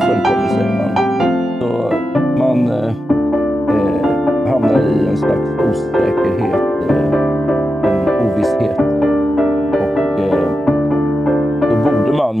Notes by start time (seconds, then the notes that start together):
Already playing: A2 G3 C4 E4 E5
0.01 F4 F5
0.25 G4 G5
0.50 A2 G3 C4
0.96 G4 G5
1.20 F3 A3 C4 F4 F5
1.91 E4 E5
2.15 D3 F3 C4 D4 D5
3.09 D2 D3 D4 F4 A4 D5
3.32 D4 F4 A4 D5
3.68 D4 F4 A4 D5
4.03 D4 F4 A4 F5
4.27 D4 F4 A4 D5
4.63 D4 F4 A4 E5
4.75 D2 D3 F4 G4 A4 C5
5.22 F4 G4 A4 C5
5.58 F4 G4 A4 C5
5.94 F4 G4 A4 C5
6.17 F4 G4 A4 C5 C6
6.41 G5
6.53 F4 G4 A4 D5
6.89 D2 D3 E4 G4 C5 D5
7.12 E4 G4 C5 D5
7.48 E4 G4 C5 D5
7.83 E4 G4 C5 E5
8.06 E4 G4 C5 D5
8.42 E4 G4 C5 D5
8.78 D2 D3 D4 G4 A#4 D5
9.02 D4 G4 A#4 D5
9.37 D4 G4 A#4 E5
9.72 D4 G4 A#4 D5
9.96 D4 G4 A#4 E5
10.31 D4 G4 A#4 D5
10.67 D2 D3 D4 F4 A4 D5
10.90 D4 F4 A4 D5
11.26 D4 F4 A4 C5
11.62 D4 F4 A4 D5
11.85 D4 F4 A4 D5